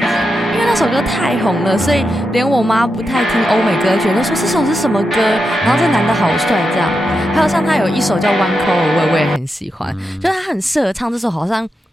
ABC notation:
X:1
M:4/4
L:1/8
Q:1/4=77
K:Bbmix
V:1 name="Overdriven electric guitar" clef=bass
[B,,F,A,DA]8 | [B,,F,A,D]4- [B,,F,A,D] [B,,F,A,D] [B,,F,A,D]2 | [G,,D,F,=B,D]4- [G,,D,F,B,D] [G,,D,F,B,D] [G,,D,F,B,D]2 |]